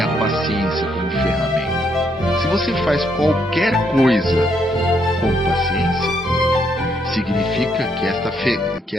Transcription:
0.02 D#2 D#3 G4 A#4 D#5
0.17 G4 G5
0.33 A#4 D#5
0.45 G4 G5
0.59 A#4 D#5
0.74 G4 G5
0.87 A#4 D#5
1.02 G4 G5
1.15 C2 G4 E5
1.43 G4 E5
1.67 E1 E2 G4 C5 G5
1.95 G4 C5 E5
2.19 F1 F2 F4 C5 D5
2.46 F4 C5
2.58 C5
2.71 F1 F2 F4 A4 C5
2.97 F4 A4 C5 D5
3.22 G1 G2 F4 B4
3.50 F4 B4
3.73 A1 A2 E4 C5 A5
3.97 E4 C5 G5
4.24 F1 F2 A4 C5 F5
4.51 A4 C5 E5
4.75 F1 F2 A4 C5 F5
5.01 A4 C5 A5
5.25 F1 F2 G4 G5
5.51 G4 B4
5.76 F1 F2 A4
6.01 G4 B4 D6
6.27 E1 E2 C5 C6
6.54 G4 C5 A5
6.77 E1 E2 B4 G5
7.05 G4 C5
7.29 A1 A2 A4 C5 E5
7.55 G4
7.81 F1 F2 A4 D5 G5
8.09 F5
8.36 G1 G2 B4 D5

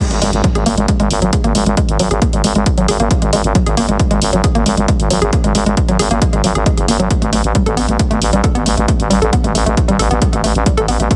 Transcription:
0.11 G#1 G#3, closed hi-hat
0.22 G#1 G#3, open hi-hat
0.33 G#1, closed hi-hat
0.44 F#3, kick, closed hi-hat
0.55 G#1 G#4, closed hi-hat
0.66 G#1 A#3, open hi-hat
0.77 G#1 G#3, closed hi-hat
0.88 G#3, kick, closed hi-hat
1.00 G#1 G#3, closed hi-hat
1.11 G#1, open hi-hat
1.22 G#1 F#3, closed hi-hat
1.33 G#4, kick, closed hi-hat
1.44 G#1 A#3, closed hi-hat
1.55 G#1 G#3, open hi-hat
1.66 G#1 G#3, closed hi-hat
1.77 G#3, kick, closed hi-hat
1.89 G#1, closed hi-hat
1.99 G#1 F#3, open hi-hat
2.11 G#1 G#4, closed hi-hat
2.22 A#3, kick, closed hi-hat
2.33 G#1 G#3, closed hi-hat
2.44 G#1 G#3, open hi-hat
2.55 G#1 G#3, closed hi-hat
2.66 kick, closed hi-hat
2.78 G#1 F#3, closed hi-hat
2.88 G#1 G#4, open hi-hat
3.00 G#1 A#3, closed hi-hat
3.11 G#3, kick, closed hi-hat
3.22 G#1 G#3, closed hi-hat
3.33 G#1 G#3, open hi-hat
3.44 G#1, closed hi-hat
3.55 F#3, kick, closed hi-hat
3.66 G#1 G#4, closed hi-hat
3.77 G#1 A#3, open hi-hat
3.89 G#1 G#3, closed hi-hat
3.99 G#3, kick, closed hi-hat
4.11 G#1 G#3, closed hi-hat
4.22 G#1, open hi-hat
4.33 G#1 F#3, closed hi-hat
4.44 G#4, kick, closed hi-hat
4.55 G#1 A#3, closed hi-hat
4.66 G#1 G#3, open hi-hat
4.77 G#1 G#3, closed hi-hat
4.88 G#3, kick, closed hi-hat
5.00 G#1, closed hi-hat
5.10 G#1 F#3, open hi-hat
5.22 G#1 G#4, closed hi-hat
5.33 A#3, kick, closed hi-hat
5.44 G#1 G#3, closed hi-hat
5.55 G#1 G#3, open hi-hat
5.66 G#1 G#3, closed hi-hat
5.77 kick, closed hi-hat
5.88 G#1 F#3, closed hi-hat
5.99 G#1 G#4, open hi-hat
6.11 G#1 A#3, closed hi-hat
6.22 G#3, kick, closed hi-hat
6.33 G#1 G#3, closed hi-hat
6.44 G#1 F#3, open hi-hat
6.55 G#1 G#4, closed hi-hat
6.66 G#3, kick, closed hi-hat
6.77 F#1 G#4, closed hi-hat
6.88 G#1 A#3, open hi-hat
7.00 G#1 F#3, closed hi-hat
7.10 A3, kick, closed hi-hat
7.22 A1 A3, closed hi-hat
7.33 A1 A3, open hi-hat
7.44 A1, closed hi-hat
7.55 G3, kick, closed hi-hat
7.66 A1 A4, closed hi-hat
7.77 A1 B3, open hi-hat
7.88 A1 A3, closed hi-hat
7.99 A3, kick, closed hi-hat
8.11 A1 A3, closed hi-hat
8.22 A1, open hi-hat
8.33 A1 G3, closed hi-hat
8.44 A4, kick, closed hi-hat
8.55 A1 B3, closed hi-hat
8.66 A1 A3, open hi-hat
8.77 A1 A3, closed hi-hat
8.88 A3, kick, closed hi-hat
9.00 A1, closed hi-hat
9.10 A1 G3, open hi-hat
9.22 A1 A4, closed hi-hat
9.33 B3, kick, closed hi-hat
9.44 A1 A3, closed hi-hat
9.55 A1 A3, open hi-hat
9.66 A1 A3, closed hi-hat
9.77 kick, closed hi-hat
9.88 A1 G3, closed hi-hat
9.99 A1 A4, open hi-hat
10.11 A1 B3, closed hi-hat
10.21 A3, kick, closed hi-hat
10.33 A1 A3, closed hi-hat
10.44 A1 A3, open hi-hat
10.55 A1, closed hi-hat
10.66 G3, kick, closed hi-hat
10.77 A1 A4, closed hi-hat
10.88 A1 B3, open hi-hat
11.00 A1 A3, closed hi-hat
11.11 A3, kick, closed hi-hat

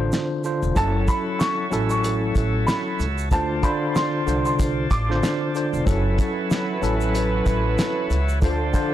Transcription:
0.00 D3 D4 F4 C5
0.12 snare, closed hi-hat, shaker
0.44 D3 D4 F4 C5, shaker
0.63 E1, shaker
0.74 F#1 F#3 C#4 E4 F#4 A4 C#5 E5 A5, kick, closed hi-hat, shaker
1.08 B5, kick, closed hi-hat, shaker
1.39 C#6, snare, closed hi-hat, shaker
1.71 A1 F#3 C#4 E4 A4, shaker
1.90 C#6, shaker
2.04 closed hi-hat, shaker
2.35 A1, kick, closed hi-hat, shaker
2.67 B5, snare, closed hi-hat, shaker
3.00 C#2, shaker
3.01 shaker
3.18 shaker
3.31 D2 D3 D4 F4 C5 D5 A5, kick, closed hi-hat, shaker
3.62 D3 D4 F4 C5 B5, kick, closed hi-hat, shaker
3.96 C6, snare, closed hi-hat, shaker
4.26 C2 D3 D4 F4 C5, shaker
4.45 C6, shaker
4.59 kick, closed hi-hat, shaker
4.91 A1 D6, kick, closed hi-hat, shaker
5.09 D3 D4 F4 C5, snare
5.23 snare, closed hi-hat, shaker
5.55 D3 D4 F4 C5, shaker
5.73 E1, shaker
5.85 F#1 F#3 C#4 E4 F#4 A4 B4 C#5 E5, kick, closed hi-hat, shaker
6.19 kick, closed hi-hat, shaker
6.51 snare, closed hi-hat, shaker
6.81 A1 F#3 C#4 E4 A4, shaker
7.01 shaker
7.15 closed hi-hat, shaker
7.46 A1, kick, closed hi-hat, shaker
7.78 snare, closed hi-hat, shaker
8.10 C#2, shaker
8.12 shaker
8.29 shaker
8.42 D2 D3 F3 D4 F4 A4 C5 D5 A5, kick, closed hi-hat, shaker
8.73 D3 D4 F4 C5, kick, closed hi-hat, shaker

